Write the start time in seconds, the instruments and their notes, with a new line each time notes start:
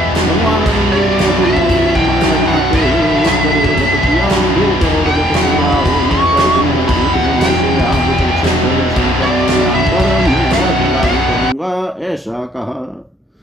Already playing: distorted electric guitar E2 B2 E3
0.12 picked electric bass E1, distorted electric guitar E2 B2, snare, crash
0.17 distorted electric guitar E3
0.38 picked electric bass E1, distorted electric guitar E2 B2 E3
0.64 picked electric bass B0, distorted electric guitar B1 F#2 B2, kick, crash
0.69 distorted electric guitar B2
0.92 picked electric bass B0, lead electric guitar D5
1.18 picked electric bass B0, snare, crash
1.43 picked electric bass B0, lead electric guitar E5
1.56 kick
1.69 picked electric bass B0, kick, crash
1.95 picked electric bass B1, distorted electric guitar B1 F#2 B2, lead electric guitar G5, kick
2.20 picked electric bass B0, distorted electric guitar B1 F#2 B2, snare, crash
2.46 picked electric bass B0, distorted electric guitar B1 F#2 B2, lead electric guitar F#5
2.72 picked electric bass B0, distorted electric guitar B1 F#2 B2, lead electric guitar E5, kick, crash
2.76 distorted electric guitar B2
2.99 picked electric bass A1
3.24 picked electric bass B0, snare, crash
3.64 kick
3.77 picked electric bass B0, kick, crash
4.02 picked electric bass B1, distorted electric guitar B1 F#2 B2, kick
4.27 picked electric bass B0, distorted electric guitar B1 F#2 B2, snare, crash
4.54 picked electric bass B0, distorted electric guitar B1 F#2 B2
4.80 picked electric bass E1, distorted electric guitar E2 B2 E3, kick, crash
5.06 picked electric bass E1, lead electric guitar G5
5.30 picked electric bass E1, crash
5.35 snare
5.45 lead electric guitar F#5
5.56 picked electric bass E1, lead electric guitar B5
5.72 kick
5.86 picked electric bass E1, kick, crash
6.10 picked electric bass E2, distorted electric guitar E2 B2 E3, lead electric guitar C#6, kick
6.35 picked electric bass E1, distorted electric guitar E2 B2, snare, crash
6.40 distorted electric guitar E3
6.61 picked electric bass E1, distorted electric guitar E2 B2 E3
6.86 picked electric bass E1, distorted electric guitar E2 B2 E3, lead electric guitar B5, kick, crash
6.91 distorted electric guitar E3
7.14 picked electric bass D1, lead electric guitar F#5
7.39 picked electric bass E1, lead electric guitar G5, snare, crash
7.80 kick
7.92 picked electric bass E1, kick, crash
8.18 picked electric bass E2, distorted electric guitar E2 B2 E3, kick
8.43 picked electric bass E1, distorted electric guitar E2 B2 E3, snare, crash
8.69 picked electric bass E1, distorted electric guitar E2 B2 E3
8.96 picked electric bass B0, distorted electric guitar B1 F#2 B2, kick, crash
9.21 picked electric bass B0, lead electric guitar D5
9.47 picked electric bass B0, snare, crash
9.73 picked electric bass B0, lead electric guitar E5
9.87 kick
9.99 picked electric bass B0, kick, crash
10.24 picked electric bass B1, distorted electric guitar F#2 B2, lead electric guitar G5, kick
10.28 distorted electric guitar B1
10.51 picked electric bass B0, distorted electric guitar B1 F#2, lead electric guitar F#5, snare, crash
10.55 distorted electric guitar B2
10.77 picked electric bass B0, distorted electric guitar F#2 B2
10.81 distorted electric guitar B1
11.02 picked electric bass B0, distorted electric guitar B1 F#2 B2, lead electric guitar F#5, kick, crash
11.29 picked electric bass A1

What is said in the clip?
भगवान नंदी ने पुनः उनमें मन लगाते हुए एक करोड़ जप किया, दो करोड़ जप पूरा होने पर पुनः भूत गणों से आवृत वृषध्वज शंकर ने आकर मैं वर प्रदान करूँगा, ऐसा कहा।